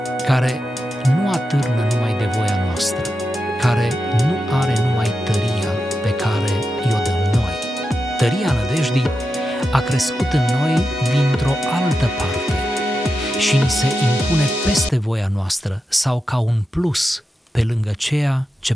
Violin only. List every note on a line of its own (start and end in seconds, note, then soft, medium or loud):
0.00 0.50 F#5 loud
0.48 1.07 D#5 medium
1.05 1.64 F#5 loud
1.63 2.21 D#5 medium
2.20 2.76 F#5 loud
2.77 3.35 C#5 loud
3.34 3.92 G#5 loud
3.91 4.47 F#5 loud
4.47 5.06 F#5 loud
5.05 5.64 D#5 loud
5.63 6.23 C#5 loud
6.21 6.79 A#4 medium
6.78 7.35 F#5 loud
7.33 7.85 D#5 loud
7.83 7.92 G#5 medium
7.91 8.48 F#5 loud
8.49 9.08 D#5 medium
9.06 9.64 C#5 loud
9.62 10.22 B4 loud
10.20 10.79 F#5 loud
10.77 11.36 D#5 loud
11.35 11.92 F#5 loud
11.92 12.51 D#5 medium
12.49 13.07 F#5 loud
13.06 13.64 D#5 loud
13.63 14.22 F#5 loud
14.21 14.77 D#5 loud
14.77 14.89 D#5 loud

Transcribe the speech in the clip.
care nu atârnă numai de voia noastră, care nu are numai tăria pe care i-o dăm noi. Tăria nădejdii a crescut în noi dintr-o altă parte și ni se impune peste voia noastră sau ca un plus pe lângă ceea ce